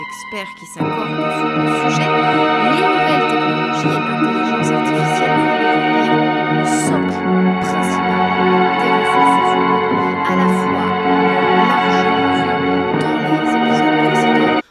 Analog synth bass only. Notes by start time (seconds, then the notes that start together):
0.80 D#3
1.18 D#4
1.57 D#3
1.95 D#3
2.34 D#4
2.70 D#3
3.09 D#3
3.47 D#3
3.84 D#3
4.21 D#4
4.60 D#3
4.98 D#3
5.37 D#4
5.75 D#3
6.12 D#3
6.50 D#3
6.88 F#2
7.25 F#3
7.63 F#2
8.02 F#2
8.40 F#3
8.77 F#2
9.17 F#2
9.53 F#2
9.91 F#2
10.29 F#3
10.67 F#2
11.04 F#2
11.42 F#3
11.78 F#2
12.18 F#2
12.56 F#2
12.94 D#3
13.31 D#4
13.70 D#3
14.08 D#3
14.47 D#4